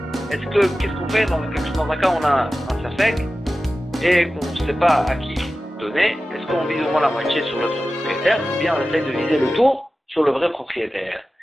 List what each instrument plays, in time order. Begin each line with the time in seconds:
Already playing: fingered electric bass D#2, french horn section B2 F#3 G#3, tonewheel organ A#3 B3 F#4 A#4
0.13 upright piano B3 F#4 G#4 B4, snare, closed hi-hat
0.31 fingered electric bass G#1, tonewheel organ A#3 B3 F#4, closed hi-hat
0.45 upright piano B3 F#4 G#4 C#5
0.61 fingered electric bass G1, snare, closed hi-hat
0.78 fingered electric bass F#1, french horn section D#3 C#4, upright piano B3 C#4 D#4 A#4, tonewheel organ B3 C#4 D#4 A#4, kick, closed hi-hat
1.09 fingered electric bass G#1, snare, closed hi-hat
1.17 upright piano B3 C#4 D#4 B4
1.28 fingered electric bass A#1, kick, closed hi-hat
1.55 fingered electric bass C#2, upright piano B3 C#4 D#4 F#4, kick, snare, closed hi-hat
1.74 fingered electric bass B1, tonewheel organ D#4 B4, kick, closed hi-hat
2.02 upright piano B3 C#4 D#4 B4, snare, closed hi-hat
2.22 fingered electric bass F#1, closed hi-hat
2.36 upright piano B3 C#4 D#4 A#4
2.52 fingered electric bass F1, snare, closed hi-hat
2.69 fingered electric bass E1, upright piano E3 A#3 D#4 F#4 G#4, french horn section F#3 G#3 D#4, kick, closed hi-hat
2.98 fingered electric bass F#1, tonewheel organ F#3 G#3 A#3 D#4, snare, closed hi-hat
3.07 upright piano A#3 D#4 F#4 A#4
3.17 fingered electric bass A#1, kick, closed hi-hat
3.45 fingered electric bass G#1, upright piano A#3 D#4 F#4 G#4, kick, snare, closed hi-hat
3.64 fingered electric bass B1, kick, closed hi-hat
3.93 tonewheel organ F#3 G#3 A#3 D#4, upright piano D#4 B4, snare, closed hi-hat
4.11 fingered electric bass F2, upright piano E4 C#5, closed hi-hat
4.41 fingered electric bass E2, upright piano F#4 D#5, snare, closed hi-hat
4.59 fingered electric bass D#2, upright piano D#3 B3 D#4 G#4 B4, french horn section D#3 B3, tonewheel organ G#3 B3 D#4, kick, closed hi-hat
4.88 fingered electric bass B1, snare, closed hi-hat
4.96 upright piano B3 D#4 G#4 B4
5.07 fingered electric bass C#2, upright piano F#4 D#5, kick, closed hi-hat
5.36 fingered electric bass D#2, upright piano D#4 B4, kick, snare, closed hi-hat
5.54 tonewheel organ F#3 A3 D#4, french horn section F#3 A3 F4
5.83 string section C4 D#4 A4, upright piano D#4 C5
6.00 upright piano C4 A4
6.30 upright piano A3 F#4
6.48 upright piano A#2 C#4 F4 G#4 A#4 C5, tonewheel organ C#3 A#3 G#4 C5, string section C#4 F4
6.52 string section A#4
6.86 upright piano C#4 F4 G#4 A#4 C#5
7.24 upright piano C#4 F4 G#4 A#4 D#5
7.45 string section F4 G#4 C5
7.56 upright piano C#4 F4 G#4 A#4 C5
7.91 string section C#5
8.04 upright piano C#4 F4 G#4 A#4 C5
8.21 string section D#5
8.36 tonewheel organ G#2 D#3 F4 C5, upright piano G#2 C#4 D#4 F4 G#4 C5, string section F4 C#5
8.68 string section D#4 F4 C5
8.75 upright piano C#4 D#4 F4 G#4 D#5
9.13 upright piano C#4 D#4 F4 G#4 A#4, string section C5
9.32 string section C#4 F4 A#4
9.45 upright piano C#4 D#4 F4 G#4 C5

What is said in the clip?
Est-ce que, qu'est-ce qu'on fait dans, un cas où on a un safek et qu'on ne sait pas à qui donner Est-ce qu'on vise au moins la moitié sur le vrai propriétaire ou bien on essaye de viser le tour sur le vrai propriétaire?